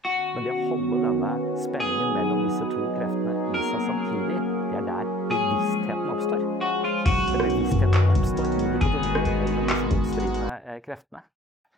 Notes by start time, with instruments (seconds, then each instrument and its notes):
0.05 analog synth pad D#3 B3 C#4 F#4, clean electric guitar F#4
1.80 analog synth pad F#3 D#4 G#4, clean electric guitar G#4
3.54 analog synth pad A#3 C#4, clean electric guitar A#4
5.30 analog synth pad F3 G#3, clean electric guitar G#4
6.61 clean electric guitar F#4
6.85 clean electric guitar F4
7.06 808-style bass B1, analog synth pad D#3 B3 C#4 F#4, clean electric guitar F#4, kick, closed hi-hat, crash
7.28 closed hi-hat
7.40 cross-stick
7.50 closed hi-hat
7.72 808-style bass F#2, kick, closed hi-hat
7.93 clap, closed hi-hat
8.15 808-style bass B1, kick, closed hi-hat
8.37 closed hi-hat
8.45 closed hi-hat
8.52 closed hi-hat
8.59 closed hi-hat
8.81 808-style bass G#1, analog synth pad G#3 F#4, clean electric guitar G#4, kick, closed hi-hat
9.03 closed hi-hat
9.15 cross-stick
9.25 808-style bass G#1, closed hi-hat
9.47 closed hi-hat
9.68 clap, closed hi-hat
9.91 808-style bass G#1, kick, closed hi-hat
10.12 closed hi-hat
10.20 closed hi-hat
10.27 closed hi-hat
10.34 closed hi-hat